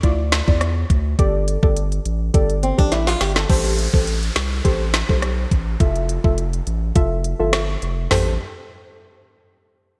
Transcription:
0.03 0.42 D2 loud
0.03 0.25 E4 loud
0.03 0.25 F4 medium
0.03 0.25 D5 loud
0.03 kick loud
0.03 closed hi-hat medium
0.32 finger snap loud
0.32 snare loud
0.32 closed hi-hat medium
0.47 0.85 E2 medium
0.47 0.68 E4 medium
0.47 0.68 F4 medium
0.47 0.68 D5 medium
0.47 kick loud
0.61 cross-stick loud
0.61 closed hi-hat medium
0.90 1.15 D2 medium
0.90 kick loud
0.90 closed hi-hat medium
1.19 1.57 G1 loud
1.19 1.59 G4 medium
1.19 1.59 A4 medium
1.19 1.59 D5 loud
1.19 kick loud
1.19 closed hi-hat medium
1.48 closed hi-hat medium
1.63 2.00 G1 loud
1.63 1.83 G4 medium
1.63 1.83 A4 medium
1.63 1.84 D5 medium
1.63 kick loud
1.77 closed hi-hat medium
1.92 closed hi-hat medium
2.05 2.30 A1 medium
2.05 closed hi-hat medium
2.34 2.73 G1 loud
2.34 2.55 G4 medium
2.34 2.55 A4 medium
2.34 2.56 D5 loud
2.34 kick loud
2.34 closed hi-hat medium
2.50 closed hi-hat medium
2.63 2.78 C4 medium
2.63 closed hi-hat medium
2.78 3.15 A1 medium
2.78 2.91 D4 medium
2.78 2.98 G4 medium
2.78 2.99 A4 medium
2.78 2.99 D5 medium
2.78 kick loud
2.92 3.07 E4 medium
2.92 snare medium
2.92 closed hi-hat medium
3.07 3.21 F4 medium
3.07 snare medium
3.07 closed hi-hat medium
3.21 3.46 G1 loud
3.21 3.35 G4 medium
3.21 snare medium
3.21 closed hi-hat medium
3.36 3.63 A4 medium
3.36 snare loud
3.49 3.88 A1 loud
3.49 3.90 G4 medium
3.49 3.90 A4 medium
3.49 3.90 C5 loud
3.49 kick loud
3.49 closed hi-hat medium
3.49 crash medium
3.49 downlifter medium
3.65 closed hi-hat medium
3.79 closed hi-hat medium
3.93 4.31 A1 medium
3.93 4.14 G4 medium
3.93 4.14 A4 medium
3.93 4.14 C5 medium
3.93 kick loud
4.07 closed hi-hat medium
4.23 closed hi-hat medium
4.36 4.61 C2 medium
4.36 finger snap medium
4.36 snare loud
4.36 closed hi-hat medium
4.65 5.03 A1 loud
4.65 4.86 G4 loud
4.65 4.86 A4 medium
4.65 4.86 C5 loud
4.65 kick loud
4.65 closed hi-hat medium
4.94 finger snap medium
4.94 snare loud
4.94 closed hi-hat medium
5.09 5.46 B1 loud
5.09 5.29 G4 medium
5.09 5.29 A4 medium
5.09 5.30 C5 medium
5.09 kick loud
5.22 cross-stick loud
5.22 closed hi-hat medium
5.51 5.77 A1 loud
5.51 kick medium
5.51 closed hi-hat medium
5.80 6.19 F1 loud
5.80 6.21 F4 medium
5.80 6.21 A4 medium
5.80 6.21 E5 loud
5.80 kick loud
5.80 closed hi-hat medium
5.96 closed hi-hat medium
6.09 closed hi-hat medium
6.24 6.61 F1 loud
6.24 6.45 F4 medium
6.24 6.45 A4 medium
6.24 6.45 E5 medium
6.24 kick loud
6.38 closed hi-hat medium
6.53 closed hi-hat medium
6.67 6.92 A1 medium
6.67 closed hi-hat medium
6.95 7.34 F1 loud
6.95 7.17 F4 medium
6.95 7.17 A4 medium
6.95 7.17 E5 loud
6.95 kick loud
6.95 closed hi-hat medium
7.24 closed hi-hat medium
7.39 7.77 G1 medium
7.39 7.60 F4 medium
7.39 7.60 A4 medium
7.39 7.60 E5 medium
7.53 finger snap loud
7.53 cross-stick loud
7.53 snare loud
7.53 closed hi-hat medium
7.82 8.07 F1 loud
7.82 closed hi-hat medium
8.11 8.38 A1 loud
8.11 8.33 G4 medium
8.11 8.33 A4 medium
8.11 8.33 C5 loud
8.11 snare loud
8.11 floor tom loud
8.11 open hi-hat medium

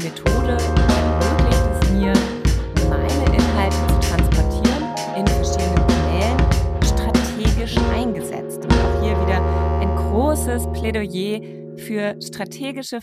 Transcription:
0.00 0.22 D#3 medium
0.00 0.23 D#4 medium
0.00 0.23 F4 medium
0.00 0.24 F#4 medium
0.00 0.25 G#4 medium
0.00 0.25 C#5 medium
0.24 1.79 D#2 loud
0.24 2.71 D#3 medium
0.24 2.72 D#4 medium
0.24 2.73 F#4 medium
0.24 0.85 C5 loud
0.24 kick loud
0.24 closed hi-hat medium
0.28 2.73 G#4 medium
0.28 2.74 A#4 medium
0.28 2.75 C5 medium
0.59 closed hi-hat medium
0.77 kick loud
0.77 snare soft
0.89 1.17 D#5 medium
0.89 snare loud
0.89 closed hi-hat medium
1.20 1.49 C5 medium
1.20 closed hi-hat medium
1.39 kick medium
1.52 1.98 C5 medium
1.52 kick loud
1.52 closed hi-hat loud
1.82 2.27 C2 medium
1.82 kick loud
1.82 closed hi-hat medium
2.03 2.73 A#4 medium
2.15 snare loud
2.15 closed hi-hat medium
2.45 kick medium
2.45 closed hi-hat medium
2.74 4.29 D#2 loud
2.74 4.59 D#3 medium
2.74 4.60 D#4 medium
2.74 4.60 F4 medium
2.74 kick loud
2.74 closed hi-hat medium
2.78 4.61 G#4 medium
2.78 4.31 C5 medium
2.78 4.32 C#5 medium
3.09 closed hi-hat medium
3.27 kick loud
3.39 snare loud
3.39 closed hi-hat medium
3.71 closed hi-hat medium
3.89 kick medium
4.02 closed hi-hat loud
4.19 kick loud
4.32 4.77 C#2 medium
4.32 kick loud
4.32 closed hi-hat medium
4.65 snare loud
4.65 closed hi-hat medium
4.81 4.95 F5 medium
4.81 4.94 A#5 medium
4.94 5.12 D#5 medium
4.94 5.12 G#5 medium
4.94 closed hi-hat medium
5.14 5.44 C5 medium
5.14 5.43 F5 medium
5.23 6.79 D#2 loud
5.23 7.69 D#3 medium
5.23 7.71 A#3 medium
5.23 7.73 F4 medium
5.23 kick loud
5.23 closed hi-hat medium
5.29 7.74 G#4 medium
5.29 7.74 C#5 loud
5.59 closed hi-hat medium
5.77 kick medium
5.89 snare loud
5.89 closed hi-hat medium
6.21 closed hi-hat medium
6.39 kick medium
6.51 kick loud
6.51 closed hi-hat loud
6.82 7.27 C#2 medium
6.82 kick loud
6.82 closed hi-hat medium
7.14 snare loud
7.14 closed hi-hat medium
7.45 kick medium
7.45 closed hi-hat medium
7.70 7.93 D#3 medium
7.70 7.94 A#3 medium
7.75 7.96 D#2 medium
7.75 7.95 F4 medium
7.75 7.97 F#4 medium
7.75 7.96 A#4 medium
7.75 kick loud
7.75 snare medium
7.81 7.98 G#4 medium
7.81 8.00 C#5 medium
8.64 11.69 D#3 medium
8.64 11.71 A#3 medium
8.69 11.03 D#2 loud
8.69 11.72 F4 medium
8.69 11.73 F#4 medium
8.69 9.60 A#4 medium
8.69 kick loud
8.69 snare medium
8.75 11.75 G#4 medium
8.75 11.76 C#5 medium

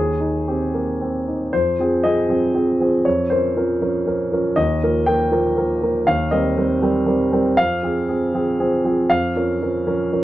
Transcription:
0.00 1.49 D#2 soft
0.00 0.46 G#4 medium
0.20 0.63 D#4 soft
0.48 0.90 C4 soft
0.48 1.27 G4 soft
0.74 1.16 A#3 soft
1.01 1.43 C4 soft
1.28 1.53 D#4 soft
1.53 1.78 F2 soft
1.53 2.03 C5 medium
1.80 2.02 F3 soft
1.80 2.02 C4 soft
1.80 2.02 G#4 soft
2.04 2.27 F3 soft
2.04 2.27 C4 soft
2.04 2.27 G#4 soft
2.04 3.06 D#5 medium
2.29 2.52 F3 soft
2.29 2.52 C4 soft
2.29 2.52 G#4 soft
2.54 2.77 F3 soft
2.54 2.77 C4 soft
2.54 2.78 G#4 soft
2.80 3.03 F3 soft
2.80 3.03 C4 soft
2.80 3.04 G#4 soft
3.05 3.30 F2 soft
3.05 3.30 C#5 soft
3.30 3.53 F3 soft
3.30 3.53 C#4 soft
3.30 3.54 A#4 soft
3.30 4.31 C5 medium
3.56 3.79 F3 soft
3.56 3.79 C#4 soft
3.56 3.79 A#4 soft
3.81 4.04 F3 soft
3.81 4.04 C#4 soft
3.81 4.04 A#4 soft
4.06 4.29 F3 soft
4.06 4.29 C#4 soft
4.06 4.30 A#4 soft
4.32 4.55 F3 soft
4.32 4.55 C#4 soft
4.32 4.55 A#4 soft
4.56 4.81 D#2 soft
4.56 5.07 D#5 medium
4.83 5.06 F3 soft
4.83 5.05 A#3 soft
4.83 5.06 A#4 soft
5.06 5.30 F3 soft
5.06 5.30 A#3 soft
5.06 5.30 A#4 soft
5.06 6.07 G5 medium
5.32 5.55 F3 soft
5.32 5.55 A#3 soft
5.32 5.55 A#4 soft
5.57 5.80 F3 soft
5.57 5.80 A#3 soft
5.57 5.80 A#4 soft
5.83 6.05 F3 soft
5.83 6.06 A#3 soft
5.83 6.06 A#4 soft
6.07 6.32 D#2 soft
6.07 6.32 F5 medium
6.31 6.55 G3 soft
6.31 6.55 C4 soft
6.31 6.55 A#4 soft
6.31 7.32 D#5 medium
6.57 6.80 G3 soft
6.57 6.81 C4 soft
6.57 6.81 A#4 soft
6.82 7.05 G3 soft
6.82 7.06 C4 soft
6.82 7.06 A#4 soft
7.06 7.30 G3 soft
7.06 7.30 C4 soft
7.06 7.30 A#4 soft
7.32 7.55 G3 soft
7.32 7.56 C4 soft
7.32 7.56 A#4 soft
7.57 7.83 F2 medium
7.57 9.08 F5 medium
7.83 8.06 F3 soft
7.83 8.07 C4 soft
7.83 8.07 G#4 soft
8.09 8.32 F3 soft
8.09 8.32 C4 soft
8.09 8.32 G#4 soft
8.34 8.57 F3 soft
8.34 8.57 C4 soft
8.34 8.57 G#4 soft
8.59 8.82 F3 soft
8.59 8.83 C4 soft
8.59 8.83 G#4 soft
8.84 9.08 F3 soft
8.84 9.08 C4 soft
8.84 9.08 G#4 soft
9.10 9.35 F2 soft
9.10 10.23 F5 medium
9.36 9.59 F3 soft
9.36 9.59 C#4 soft
9.36 9.59 A#4 soft
9.62 9.84 F3 soft
9.62 9.85 C#4 soft
9.62 9.85 A#4 soft
9.87 10.10 F3 soft
9.87 10.10 C#4 soft
9.87 10.10 A#4 soft
10.12 10.23 F3 soft
10.12 10.23 C#4 soft
10.12 10.23 A#4 soft

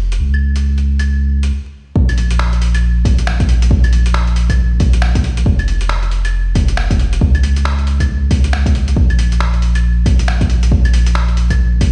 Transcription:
0.00 0.19 F1 medium
0.12 closed hi-hat soft
0.20 1.52 C#2 medium
0.34 claves soft
0.56 closed hi-hat medium
0.78 closed hi-hat soft
0.99 closed hi-hat medium
0.99 claves soft
1.43 closed hi-hat medium
1.96 5.44 A#1 medium
1.96 kick loud
2.09 closed hi-hat soft
2.09 claves medium
2.18 open hi-hat medium
2.31 closed hi-hat medium
2.39 finger snap loud
2.53 closed hi-hat soft
2.62 open hi-hat medium
2.75 closed hi-hat medium
2.75 claves medium
3.05 kick loud
3.05 open hi-hat medium
3.18 closed hi-hat medium
3.27 finger snap loud
3.40 kick loud
3.40 closed hi-hat soft
3.49 open hi-hat medium
3.62 closed hi-hat medium
3.71 kick loud
3.84 closed hi-hat soft
3.84 claves medium
3.93 open hi-hat medium
4.06 closed hi-hat medium
4.14 finger snap loud
4.27 closed hi-hat soft
4.36 open hi-hat medium
4.50 kick medium
4.50 closed hi-hat medium
4.50 claves medium
4.80 kick loud
4.80 open hi-hat medium
4.93 closed hi-hat medium
5.02 finger snap loud
5.15 kick loud
5.15 closed hi-hat soft
5.24 open hi-hat medium
5.37 closed hi-hat medium
5.46 7.19 F1 medium
5.46 kick loud
5.59 closed hi-hat soft
5.59 claves medium
5.68 open hi-hat medium
5.81 closed hi-hat medium
5.89 finger snap loud
6.03 closed hi-hat soft
6.11 open hi-hat medium
6.25 closed hi-hat medium
6.25 claves medium
6.55 kick loud
6.55 open hi-hat medium
6.68 closed hi-hat medium
6.77 finger snap loud
6.91 kick loud
6.91 closed hi-hat soft
6.99 open hi-hat medium
7.13 closed hi-hat medium
7.21 8.95 C#2 medium
7.21 kick loud
7.35 closed hi-hat soft
7.35 claves soft
7.43 open hi-hat medium
7.56 closed hi-hat medium
7.65 finger snap loud
7.79 closed hi-hat soft
7.87 open hi-hat medium
8.00 kick medium
8.00 closed hi-hat medium
8.00 claves soft
8.31 kick loud
8.31 open hi-hat medium
8.44 closed hi-hat medium
8.53 finger snap loud
8.66 kick loud
8.66 closed hi-hat soft
8.75 open hi-hat medium
8.88 closed hi-hat medium
8.96 11.91 A#1 medium
8.96 kick loud
9.10 closed hi-hat soft
9.10 claves medium
9.19 open hi-hat medium
9.32 closed hi-hat medium
9.40 finger snap loud
9.54 closed hi-hat soft
9.62 open hi-hat medium
9.75 closed hi-hat medium
9.75 claves soft
10.06 kick loud
10.06 open hi-hat medium
10.19 closed hi-hat medium
10.28 finger snap loud
10.41 kick loud
10.41 closed hi-hat soft
10.50 open hi-hat medium
10.63 closed hi-hat medium
10.72 kick loud
10.85 closed hi-hat soft
10.85 claves medium
10.94 open hi-hat medium
11.06 closed hi-hat medium
11.15 finger snap loud
11.28 closed hi-hat soft
11.37 open hi-hat medium
11.50 kick medium
11.50 closed hi-hat medium
11.50 claves medium
11.81 kick loud
11.81 open hi-hat medium

